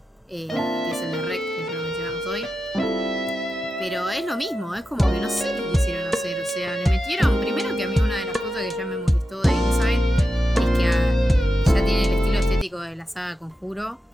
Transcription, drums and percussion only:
0, 0, Header, 1, 2, 480
1, 0, Start_track
1, 0, Tempo, 740741
1, 359, Time_signature, 6, 3, 24, 8
1, 8174, End_track
2, 0, Start_track
2, 0, Title_t, "Drums"
2, 3238, Note_on_c, 9, 42, 51
2, 3239, Note_on_c, 9, 36, 78
2, 3302, Note_off_c, 9, 42, 0
2, 3304, Note_off_c, 9, 36, 0
2, 3481, Note_on_c, 9, 42, 45
2, 3545, Note_off_c, 9, 42, 0
2, 3721, Note_on_c, 9, 36, 67
2, 3724, Note_on_c, 9, 42, 43
2, 3786, Note_off_c, 9, 36, 0
2, 3788, Note_off_c, 9, 42, 0
2, 3968, Note_on_c, 9, 42, 55
2, 3973, Note_on_c, 9, 37, 88
2, 4033, Note_off_c, 9, 42, 0
2, 4038, Note_off_c, 9, 37, 0
2, 4205, Note_on_c, 9, 42, 46
2, 4270, Note_off_c, 9, 42, 0
2, 4442, Note_on_c, 9, 42, 41
2, 4445, Note_on_c, 9, 36, 66
2, 4507, Note_off_c, 9, 42, 0
2, 4510, Note_off_c, 9, 36, 0
2, 4682, Note_on_c, 9, 36, 91
2, 4684, Note_on_c, 9, 42, 55
2, 4747, Note_off_c, 9, 36, 0
2, 4749, Note_off_c, 9, 42, 0
2, 4924, Note_on_c, 9, 42, 45
2, 4989, Note_off_c, 9, 42, 0
2, 5161, Note_on_c, 9, 36, 73
2, 5162, Note_on_c, 9, 42, 44
2, 5225, Note_off_c, 9, 36, 0
2, 5227, Note_off_c, 9, 42, 0
2, 5407, Note_on_c, 9, 42, 57
2, 5412, Note_on_c, 9, 37, 82
2, 5472, Note_off_c, 9, 42, 0
2, 5477, Note_off_c, 9, 37, 0
2, 5640, Note_on_c, 9, 42, 46
2, 5704, Note_off_c, 9, 42, 0
2, 5882, Note_on_c, 9, 36, 64
2, 5882, Note_on_c, 9, 42, 38
2, 5947, Note_off_c, 9, 36, 0
2, 5947, Note_off_c, 9, 42, 0
2, 6119, Note_on_c, 9, 36, 96
2, 6119, Note_on_c, 9, 42, 56
2, 6119, Note_on_c, 9, 49, 70
2, 6183, Note_off_c, 9, 49, 0
2, 6184, Note_off_c, 9, 36, 0
2, 6184, Note_off_c, 9, 42, 0
2, 6361, Note_on_c, 9, 42, 45
2, 6426, Note_off_c, 9, 42, 0
2, 6599, Note_on_c, 9, 36, 78
2, 6602, Note_on_c, 9, 42, 45
2, 6664, Note_off_c, 9, 36, 0
2, 6667, Note_off_c, 9, 42, 0
2, 6844, Note_on_c, 9, 42, 59
2, 6849, Note_on_c, 9, 37, 87
2, 6909, Note_off_c, 9, 42, 0
2, 6914, Note_off_c, 9, 37, 0
2, 7077, Note_on_c, 9, 42, 46
2, 7142, Note_off_c, 9, 42, 0
2, 7321, Note_on_c, 9, 36, 70
2, 7321, Note_on_c, 9, 42, 39
2, 7386, Note_off_c, 9, 36, 0
2, 7386, Note_off_c, 9, 42, 0
2, 7558, Note_on_c, 9, 36, 93
2, 7558, Note_on_c, 9, 42, 56
2, 7623, Note_off_c, 9, 36, 0
2, 7623, Note_off_c, 9, 42, 0
2, 7803, Note_on_c, 9, 42, 48
2, 7868, Note_off_c, 9, 42, 0
2, 8049, Note_on_c, 9, 42, 50
2, 8113, Note_off_c, 9, 42, 0
2, 8174, End_track
0, 0, End_of_file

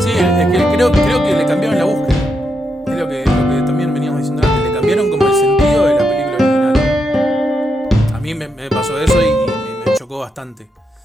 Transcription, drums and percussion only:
0, 0, Header, 1, 2, 480
1, 0, Start_track
1, 0, Tempo, 775194
1, 577, Time_signature, 12, 3, 24, 8
1, 6177, End_track
2, 0, Start_track
2, 0, Title_t, "Drums"
2, 580, Note_on_c, 9, 36, 69
2, 642, Note_off_c, 9, 36, 0
2, 1304, Note_on_c, 9, 36, 68
2, 1366, Note_off_c, 9, 36, 0
2, 2023, Note_on_c, 9, 36, 71
2, 2085, Note_off_c, 9, 36, 0
2, 2741, Note_on_c, 9, 36, 67
2, 2803, Note_off_c, 9, 36, 0
2, 3460, Note_on_c, 9, 36, 68
2, 3522, Note_off_c, 9, 36, 0
2, 4180, Note_on_c, 9, 36, 70
2, 4241, Note_off_c, 9, 36, 0
2, 4899, Note_on_c, 9, 36, 66
2, 4961, Note_off_c, 9, 36, 0
2, 5618, Note_on_c, 9, 36, 74
2, 5680, Note_off_c, 9, 36, 0
2, 6177, End_track
0, 0, End_of_file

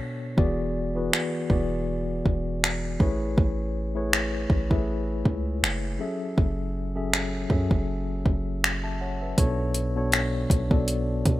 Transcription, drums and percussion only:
0, 0, Header, 1, 2, 480
1, 0, Start_track
1, 0, Tempo, 750000
1, 242, Time_signature, 4, 2, 24, 8
1, 7295, End_track
2, 0, Start_track
2, 0, Title_t, "Drums"
2, 241, Note_on_c, 9, 36, 115
2, 305, Note_off_c, 9, 36, 0
2, 726, Note_on_c, 9, 26, 106
2, 790, Note_off_c, 9, 26, 0
2, 959, Note_on_c, 9, 36, 88
2, 1023, Note_off_c, 9, 36, 0
2, 1444, Note_on_c, 9, 36, 86
2, 1508, Note_off_c, 9, 36, 0
2, 1689, Note_on_c, 9, 26, 110
2, 1753, Note_off_c, 9, 26, 0
2, 1920, Note_on_c, 9, 36, 93
2, 1984, Note_off_c, 9, 36, 0
2, 2161, Note_on_c, 9, 36, 107
2, 2225, Note_off_c, 9, 36, 0
2, 2645, Note_on_c, 9, 26, 105
2, 2709, Note_off_c, 9, 26, 0
2, 2878, Note_on_c, 9, 36, 84
2, 2942, Note_off_c, 9, 36, 0
2, 3013, Note_on_c, 9, 36, 87
2, 3077, Note_off_c, 9, 36, 0
2, 3363, Note_on_c, 9, 36, 84
2, 3427, Note_off_c, 9, 36, 0
2, 3608, Note_on_c, 9, 26, 110
2, 3672, Note_off_c, 9, 26, 0
2, 4081, Note_on_c, 9, 36, 105
2, 4145, Note_off_c, 9, 36, 0
2, 4566, Note_on_c, 9, 26, 102
2, 4630, Note_off_c, 9, 26, 0
2, 4799, Note_on_c, 9, 36, 91
2, 4863, Note_off_c, 9, 36, 0
2, 4933, Note_on_c, 9, 36, 87
2, 4997, Note_off_c, 9, 36, 0
2, 5284, Note_on_c, 9, 36, 86
2, 5348, Note_off_c, 9, 36, 0
2, 5531, Note_on_c, 9, 26, 108
2, 5595, Note_off_c, 9, 26, 0
2, 6002, Note_on_c, 9, 36, 105
2, 6002, Note_on_c, 9, 42, 69
2, 6066, Note_off_c, 9, 36, 0
2, 6066, Note_off_c, 9, 42, 0
2, 6237, Note_on_c, 9, 42, 78
2, 6301, Note_off_c, 9, 42, 0
2, 6479, Note_on_c, 9, 42, 73
2, 6486, Note_on_c, 9, 26, 103
2, 6543, Note_off_c, 9, 42, 0
2, 6550, Note_off_c, 9, 26, 0
2, 6720, Note_on_c, 9, 36, 86
2, 6726, Note_on_c, 9, 42, 75
2, 6784, Note_off_c, 9, 36, 0
2, 6790, Note_off_c, 9, 42, 0
2, 6854, Note_on_c, 9, 36, 91
2, 6918, Note_off_c, 9, 36, 0
2, 6962, Note_on_c, 9, 42, 71
2, 7026, Note_off_c, 9, 42, 0
2, 7203, Note_on_c, 9, 42, 67
2, 7204, Note_on_c, 9, 36, 85
2, 7267, Note_off_c, 9, 42, 0
2, 7268, Note_off_c, 9, 36, 0
2, 7295, End_track
0, 0, End_of_file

